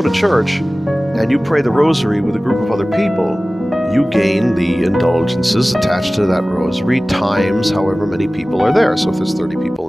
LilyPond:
<<
  \new Staff \with { instrumentName = "Grand piano" } { \time 3/4 \key gis \minor \tempo 4 = 74 << { r2 <fis'' ais'' dis'''>4 | r2. | r2. | r2. | } \\ { ais'4 cis''2 | b'8 e''4 dis''8 cis''4 | b'4 dis''2 | b'4. fis''4. | } >> }
  \new Staff \with { instrumentName = "Grand piano" } { \clef bass \time 3/4 \key gis \minor \tuplet 3/2 { fis,8 cis8 dis8 cis8 ais8 cis8 fis8 cis8 ais8 } | \tuplet 3/2 { gis,8 e8 fis8 e8 b8 e8 fis8 e8 b8 } | \tuplet 3/2 { b,8 fis8 gis8 fis8 cis'8 fis8 b8 fis8 cis'8 } | \tuplet 3/2 { gis,8 dis8 e8 dis8 b8 dis8 fis8 dis8 b8 } | }
>>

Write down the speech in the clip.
to church and you pray the rosary with a group of other people, you gain the indulgences attached to that rosary times however many people are there. So if there's 30 people